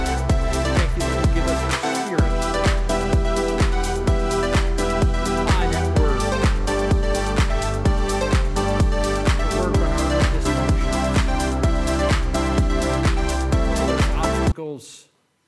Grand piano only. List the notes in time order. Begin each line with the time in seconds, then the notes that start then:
2.17 G3 B3 E4 G4
2.89 G3 B3 E4 G4
3.35 G3 B3 E4 G4
4.06 G3 B3 E4 G4
4.78 G3 B3 E4 G4
5.24 G3 B3 E4 G4
5.95 G3 A3 D4 G4
6.67 G3 A3 D4 G4
7.13 G3 A3 D4 G4
7.84 G3 A3 D4 G4
8.56 G3 A3 D4 G4
9.50 G3 A3 D4 G4
9.73 G3 C4 D4 E4
10.45 G3 C4 D4 E4
10.91 G3 C4 D4 E4
11.62 G3 C4 D4 E4
12.33 G3 C4 D4 E4
12.80 G3 C4 D4 E4
13.51 G3 A3 C4 E4
14.22 G3 A3 C4 E4